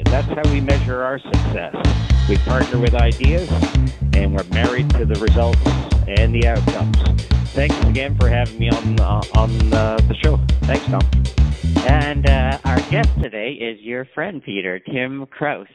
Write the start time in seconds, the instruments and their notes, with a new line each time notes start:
0.06 fingered electric bass A1, kick, snare, crash
0.44 fingered electric bass A1, kick, snare
0.70 fingered electric bass A1, kick, snare
1.34 fingered electric bass A1, kick, snare
1.85 fingered electric bass A1, kick, snare, crash
2.10 fingered electric bass C2, kick, crash
2.35 kick, closed hi-hat
2.48 fingered electric bass D2, snare
2.61 muted fingered electric bass stroke, snare, closed hi-hat
2.74 fingered electric bass C3
2.87 kick, closed hi-hat
2.99 fingered electric bass C2, kick
3.12 closed hi-hat
3.24 fingered electric bass D2, kick, snare
3.38 open hi-hat
3.50 fingered electric bass E2
3.62 snare, closed hi-hat
3.75 fingered electric bass C3, kick
3.87 closed hi-hat
4.01 fingered electric bass C#2
4.13 fingered electric bass D2, kick, closed hi-hat
4.38 closed hi-hat
4.51 fingered electric bass E2, snare
4.64 muted fingered electric bass stroke, snare, closed hi-hat
4.78 fingered electric bass D3
4.90 kick, closed hi-hat
5.03 fingered electric bass D2
5.15 muted fingered electric bass stroke, closed hi-hat
5.27 fingered electric bass E2, kick, snare
5.41 open hi-hat
5.53 kick
5.65 fingered electric bass C2, snare, closed hi-hat
5.91 fingered electric bass G#1, kick, closed hi-hat
6.17 fingered electric bass A1, kick, closed hi-hat
6.42 kick, closed hi-hat
6.55 fingered electric bass B1, snare
6.68 muted fingered electric bass stroke, snare, closed hi-hat
6.81 fingered electric bass A2
6.94 kick, closed hi-hat
7.06 fingered electric bass A1, kick
7.18 closed hi-hat
7.31 fingered electric bass B1, kick, snare
7.45 open hi-hat
7.57 fingered electric bass C#2
7.69 snare, closed hi-hat
7.82 fingered electric bass A2, kick
7.95 closed hi-hat
8.08 fingered electric bass G#1
8.21 fingered electric bass A1, kick, closed hi-hat
8.46 closed hi-hat
8.59 fingered electric bass B1
8.71 muted fingered electric bass stroke, snare, closed hi-hat
8.85 fingered electric bass A2
8.98 kick, closed hi-hat
9.10 fingered electric bass A1
9.22 muted fingered electric bass stroke, closed hi-hat
9.35 fingered electric bass B1, kick, snare
9.48 open hi-hat
9.60 kick
9.72 fingered electric bass G1, snare, closed hi-hat
9.98 fingered electric bass B1, kick, closed hi-hat
10.24 fingered electric bass C2, kick, closed hi-hat
10.49 kick, closed hi-hat
10.62 fingered electric bass D2, snare
10.75 muted fingered electric bass stroke, snare, closed hi-hat
10.87 fingered electric bass C3
11.01 kick, closed hi-hat
11.13 fingered electric bass C2, kick
11.25 closed hi-hat
11.38 fingered electric bass D2, kick, snare
11.51 open hi-hat
11.64 fingered electric bass E2
11.76 snare, closed hi-hat
11.89 fingered electric bass C3, kick
12.01 closed hi-hat
12.15 fingered electric bass C#2
12.27 fingered electric bass D2, kick, closed hi-hat
12.52 closed hi-hat
12.65 fingered electric bass E2, snare
12.77 snare, closed hi-hat
12.91 fingered electric bass D3
13.03 kick, closed hi-hat
13.17 fingered electric bass D2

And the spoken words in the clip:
and that's how we measure our success. We partner with ideas, and we're married to the results and the outcomes. Thanks again for having me on uh, on uh, the show. Thanks, Tom. And uh, our guest today is your friend, Peter, Tim Krause.